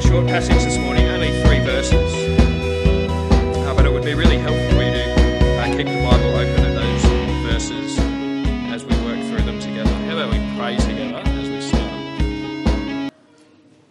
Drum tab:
RD |x-x-x-x-|x-x-x-x-|x-x-x-x-|x-x-x-x-|
HH |popopopo|popopopo|popopopo|popopopo|
SD |--o---o-|--o---o-|--o---o-|--o---o-|
BD |o-o-o-o-|o-o-o-o-|o-o-o-oo|--o-o-o-|

RD |--------|--------|--------|
HH |x-x-x-x-|x-x-x-x-|x-x-x-x-|
SD |--o---o-|--o---o-|--o---o-|
BD |o-o-o-o-|o-o-o-o-|o-o-o-o-|